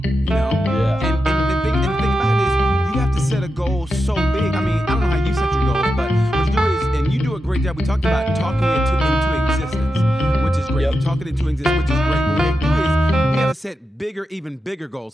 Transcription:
0.04 fingered electric bass C2, clean electric guitar G3
0.28 fingered electric bass C2, clean electric guitar F3, tenor saxophone A3
0.51 fingered electric bass G2, clean electric guitar D#3
0.66 clean electric guitar G3, tenor saxophone C4
0.77 fingered electric bass A1
1.01 fingered electric bass C2, clean electric guitar C3, tenor saxophone D#4
1.25 clean electric guitar D#3, tenor saxophone D#4
1.40 clean electric guitar D#3
1.63 fingered electric bass C2
1.74 clean electric guitar C3, tenor saxophone F4
1.87 tenor saxophone G4, muted fingered electric bass stroke
1.99 fingered electric bass C2, clean electric guitar G3
2.23 fingered electric bass A2
2.36 muted fingered electric bass stroke
2.46 fingered electric bass C2
2.59 clean electric guitar G3
2.70 fingered electric bass F2
2.94 fingered electric bass C2, clean electric guitar C3
3.18 fingered electric bass C3, clean electric guitar D#3
3.31 clean electric guitar D#3
3.57 fingered electric bass C2
3.67 clean electric guitar C3
3.91 fingered electric bass C2, clean electric guitar G3
4.16 fingered electric bass C2, clean electric guitar F3, tenor saxophone D#4
4.39 fingered electric bass G2, clean electric guitar D#3
4.53 clean electric guitar G3, tenor saxophone D#4
4.63 fingered electric bass A1
4.87 fingered electric bass C2, clean electric guitar C3, tenor saxophone G4
5.01 tenor saxophone F4
5.12 clean electric guitar D#3
5.27 clean electric guitar D#3
5.37 tenor saxophone G4
5.51 fingered electric bass C2
5.62 clean electric guitar C3
5.75 tenor saxophone G4
5.83 fingered electric bass C2, clean electric guitar G3, tenor saxophone A4
5.98 tenor saxophone F4
6.10 fingered electric bass A2, clean electric guitar F3
6.24 muted fingered electric bass stroke
6.33 fingered electric bass C2, clean electric guitar D#3, tenor saxophone G4
6.47 clean electric guitar G3
6.57 fingered electric bass F2, tenor saxophone A4
6.82 fingered electric bass C2, muted clean electric guitar stroke
7.06 fingered electric bass C3, clean electric guitar D#3
7.20 clean electric guitar D#3
7.44 fingered electric bass C2
7.56 clean electric guitar C3
7.80 fingered electric bass C2, clean electric guitar G3
8.03 fingered electric bass C2, clean electric guitar F3, tenor saxophone A3
8.27 fingered electric bass G2, clean electric guitar D#3
8.41 tenor saxophone C4, muted clean electric guitar stroke
8.51 fingered electric bass A1
8.62 tenor saxophone C4
8.76 fingered electric bass C2, clean electric guitar C3
9.00 clean electric guitar D#3, tenor saxophone D#4
9.13 clean electric guitar D#3
9.38 fingered electric bass C2
9.48 clean electric guitar C3, tenor saxophone D#4
9.62 tenor saxophone C4
9.72 fingered electric bass C2, clean electric guitar G3
9.95 fingered electric bass A2, clean electric guitar F3
10.10 muted fingered electric bass stroke
10.20 fingered electric bass C2, clean electric guitar D3
10.35 clean electric guitar G3
10.45 fingered electric bass F2
10.69 fingered electric bass C2, clean electric guitar C3
10.93 fingered electric bass C3, clean electric guitar D#3
11.06 clean electric guitar D#3
11.31 fingered electric bass C2
11.40 muted clean electric guitar stroke
11.65 fingered electric bass C2, clean electric guitar D#3, tenor saxophone F4
11.89 clean electric guitar C3, tenor saxophone D#4
12.13 clean electric guitar D#3
12.27 fingered electric bass G2
12.37 fingered electric bass C2, clean electric guitar D#3, tenor saxophone F4
12.61 fingered electric bass C2, clean electric guitar D3, tenor saxophone D#4
12.86 fingered electric bass D#2, muted clean electric guitar stroke
13.09 clean electric guitar G3, tenor saxophone C4
13.24 fingered electric bass C3
13.34 clean electric guitar G3, tenor saxophone C4

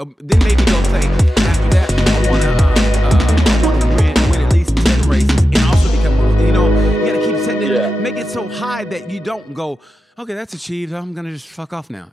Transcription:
0.32 detuned saw bass G#1, string section F#4, kick, closed hi-hat, ride
0.41 snare
0.50 detuned saw bass B1, closed hi-hat, ride
0.58 snare
0.67 detuned saw bass F#1, snare, closed hi-hat, ride
0.84 string section B4, snare, closed hi-hat, ride
0.93 snare
1.02 closed hi-hat, ride
1.11 snare
1.19 kick, closed hi-hat, ride
1.24 string section D#5, ride
1.37 detuned saw bass G#1, snare, closed hi-hat, ride
1.45 kick, ride
1.54 closed hi-hat, ride
1.71 kick, closed hi-hat, open hi-hat
1.81 snare
1.89 wobble bass F#1, closed hi-hat, ride
1.98 snare
2.06 wobble bass G#1, snare, closed hi-hat, ride
2.24 closed hi-hat, ride
2.33 snare, ride
2.41 closed hi-hat, ride
2.59 detuned saw bass G#1, kick, closed hi-hat, ride
2.75 snare, closed hi-hat, ride
2.85 ride
2.94 detuned saw bass G#1, snare, closed hi-hat, ride
3.11 detuned saw bass B1, synth arpeggio sound G#3, analog synth pad B3 F#4 C#5 D#5, kick, closed hi-hat, ride
3.20 snare
3.28 detuned saw bass D#2, synth arpeggio sound A3, closed hi-hat, ride
3.37 snare
3.46 detuned saw bass A1, snare, closed hi-hat, ride
3.63 synth arpeggio sound D#4, snare, closed hi-hat, ride
3.72 snare
3.81 synth arpeggio sound D#4, closed hi-hat, ride
3.90 snare
3.98 synth arpeggio sound G#4, kick, closed hi-hat, ride
4.07 ride
4.16 detuned saw bass B1, synth arpeggio sound D#4, snare, closed hi-hat, ride
4.24 kick, ride
4.33 closed hi-hat, ride
4.51 kick, closed hi-hat
4.68 wobble bass A1, closed hi-hat
4.77 snare
4.86 wobble bass B1, snare, closed hi-hat
5.03 wobble bass C#2, closed hi-hat
5.12 snare
5.20 closed hi-hat
5.29 snare
5.38 kick, closed hi-hat
5.55 wobble bass B1, snare, closed hi-hat
5.73 detuned saw bass G#1, analog synth pad G#3 D#4 G#4 B4, synth arpeggio sound G#3, string section F#4, kick, crash
5.78 string section B4
6.01 string section D#5

